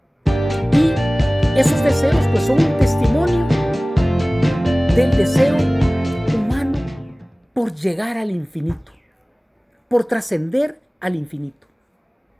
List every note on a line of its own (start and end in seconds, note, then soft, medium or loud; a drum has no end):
0.26 0.57 G1 medium
0.26 0.49 G2 medium
0.26 0.50 D3 medium
0.26 0.50 G3 medium
0.26 0.49 A#3 medium
0.26 0.49 D4 medium
0.26 0.48 G4 medium
0.26 0.51 G4 medium
0.26 kick medium
0.26 closed hi-hat medium
0.49 0.72 G3 soft
0.49 0.73 A#3 soft
0.49 0.73 D4 soft
0.49 0.73 G4 soft
0.49 0.57 A#4 medium
0.49 closed hi-hat medium
0.62 0.91 A#1 medium
0.72 0.96 G2 medium
0.72 0.96 D3 medium
0.72 0.97 G3 medium
0.72 0.96 A#3 medium
0.72 0.95 D4 medium
0.72 0.94 G4 medium
0.72 0.97 C5 medium
0.72 snare medium
0.72 closed hi-hat medium
0.96 1.17 A#1 medium
0.96 1.17 G3 soft
0.96 1.18 A#3 soft
0.96 1.18 D4 soft
0.96 1.19 G4 medium
0.96 1.19 D5 medium
0.96 closed hi-hat medium
1.18 1.39 G1 medium
1.18 1.42 G3 soft
1.18 1.43 A#3 medium
1.18 1.42 D4 medium
1.18 1.41 G4 medium
1.18 1.63 D5 medium
1.18 kick medium
1.18 closed hi-hat medium
1.42 1.82 A1 medium
1.42 1.65 G3 soft
1.42 1.65 A#3 soft
1.42 1.66 D4 soft
1.42 1.65 G4 soft
1.42 kick medium
1.42 closed hi-hat medium
1.66 1.89 G2 medium
1.66 1.89 D3 medium
1.66 1.89 G3 medium
1.66 1.89 A#3 medium
1.66 1.88 D4 medium
1.66 1.87 G4 medium
1.66 1.89 C5 medium
1.66 snare loud
1.66 closed hi-hat medium
1.88 2.09 F1 medium
1.88 2.11 G3 soft
1.88 2.12 A#3 soft
1.88 2.12 D4 soft
1.88 2.12 G4 soft
1.88 2.13 A#4 medium
1.88 closed hi-hat medium
2.12 2.47 G1 loud
2.12 2.35 G2 medium
2.12 2.35 D3 medium
2.12 2.35 G3 medium
2.12 2.35 A#3 medium
2.12 2.34 D4 medium
2.12 2.55 G4 medium
2.12 2.33 G4 medium
2.12 kick medium
2.12 closed hi-hat medium
2.35 2.57 G3 soft
2.35 2.57 A#3 soft
2.35 2.57 D4 soft
2.35 2.58 G4 soft
2.35 closed hi-hat medium
2.47 2.66 A#1 medium
2.58 2.81 G2 medium
2.58 2.81 D3 medium
2.58 2.81 G3 medium
2.58 2.80 A#3 medium
2.58 2.80 D4 medium
2.58 2.79 G4 medium
2.58 snare medium
2.58 closed hi-hat medium
2.80 3.01 G1 loud
2.80 3.02 G3 soft
2.80 3.03 A#3 medium
2.80 3.04 D4 medium
2.80 3.04 G4 medium
2.80 kick medium
2.80 closed hi-hat medium
3.04 3.24 D2 medium
3.04 3.27 G3 medium
3.04 3.27 A#3 medium
3.04 3.26 D4 medium
3.04 3.25 G4 medium
3.04 kick medium
3.04 closed hi-hat medium
3.26 3.67 A#1 medium
3.26 3.48 G3 soft
3.26 3.49 A#3 soft
3.26 3.49 D4 medium
3.26 3.49 G4 medium
3.26 closed hi-hat medium
3.49 3.73 G2 medium
3.49 3.73 D3 medium
3.49 3.73 G3 medium
3.49 3.72 A#3 medium
3.49 3.72 D4 medium
3.49 3.70 G4 medium
3.49 snare loud
3.49 closed hi-hat medium
3.72 3.97 G3 soft
3.72 3.96 A#3 soft
3.72 3.96 D4 medium
3.72 3.96 G4 medium
3.72 closed hi-hat medium
3.96 4.26 F1 loud
3.96 4.19 F2 medium
3.96 4.20 C3 medium
3.96 4.20 F3 medium
3.96 4.18 A3 medium
3.96 4.18 C4 medium
3.96 4.21 F4 medium
3.96 4.17 F4 medium
3.96 kick loud
3.96 closed hi-hat medium
4.18 4.41 F3 soft
4.18 4.41 A3 soft
4.18 4.42 C4 soft
4.18 4.42 F4 soft
4.18 4.43 A4 medium
4.18 closed hi-hat medium
4.32 4.51 A1 medium
4.42 4.65 F2 medium
4.42 4.66 C3 medium
4.42 4.66 F3 medium
4.42 4.66 A3 medium
4.42 4.65 C4 medium
4.42 4.64 F4 medium
4.42 4.50 C5 loud
4.42 snare medium
4.42 closed hi-hat medium
4.65 4.86 F1 loud
4.65 4.87 F3 soft
4.65 4.88 A3 medium
4.65 4.88 C4 soft
4.65 4.89 F4 medium
4.65 4.88 D5 medium
4.65 closed hi-hat medium
4.88 5.13 F1 medium
4.88 5.12 F3 medium
4.88 5.11 A3 medium
4.88 5.10 C4 medium
4.88 5.10 F4 medium
4.88 5.37 D5 medium
4.88 kick medium
4.88 closed hi-hat medium
5.11 5.52 G1 medium
5.11 5.34 F3 soft
5.11 5.34 A3 soft
5.11 5.35 C4 soft
5.11 5.35 F4 soft
5.11 kick medium
5.11 closed hi-hat medium
5.34 5.58 F2 medium
5.34 5.58 C3 medium
5.34 5.58 F3 medium
5.34 5.58 A3 medium
5.34 5.57 C4 medium
5.34 5.56 F4 medium
5.34 5.57 C5 medium
5.34 snare loud
5.34 closed hi-hat medium
5.58 5.78 G1 medium
5.58 5.80 F3 soft
5.58 5.80 A3 soft
5.58 5.80 C4 soft
5.58 5.80 F4 medium
5.58 5.81 A#4 medium
5.58 closed hi-hat medium
5.80 6.11 F1 loud
5.80 6.04 F2 medium
5.80 6.04 C3 medium
5.80 6.04 F3 medium
5.80 6.04 A3 medium
5.80 6.03 C4 medium
5.80 6.02 F4 medium
5.80 6.24 A4 medium
5.80 kick medium
5.80 closed hi-hat medium
6.03 6.25 F3 soft
6.03 6.26 A3 soft
6.03 6.26 C4 soft
6.03 6.26 F4 soft
6.03 closed hi-hat medium
6.17 6.36 A1 medium
6.26 6.50 F2 medium
6.26 6.50 C3 medium
6.26 6.50 F3 medium
6.26 6.50 A3 medium
6.26 6.49 C4 medium
6.26 6.48 F4 medium
6.26 snare medium
6.26 closed hi-hat medium
6.49 6.70 F1 medium
6.49 6.72 F3 soft
6.49 6.73 A3 medium
6.49 6.73 C4 medium
6.49 6.73 F4 medium
6.49 kick medium
6.49 closed hi-hat medium
6.73 6.94 C2 medium
6.73 6.96 F3 medium
6.73 6.96 A3 medium
6.73 6.95 C4 medium
6.73 6.95 F4 medium
6.73 kick medium
6.73 snare soft
6.86 snare soft
6.96 7.36 A1 medium
6.96 7.18 F3 soft
6.96 7.19 A3 soft
6.96 7.19 C4 soft
6.96 7.19 F4 soft
6.96 high tom medium
7.09 high tom medium
7.19 7.43 F2 medium
7.19 7.43 C3 loud
7.19 7.42 F3 medium
7.19 7.42 A3 loud
7.19 7.41 C4 loud
7.19 7.40 F4 medium
7.19 mid tom medium
7.32 mid tom medium
7.42 7.66 F3 soft
7.42 7.66 A3 medium
7.42 7.66 C4 medium
7.42 7.66 F4 soft
7.42 floor tom medium
7.54 floor tom medium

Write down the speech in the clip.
Y esos deseos pues son un testimonio del deseo humano por llegar al infinito, por trascender al infinito.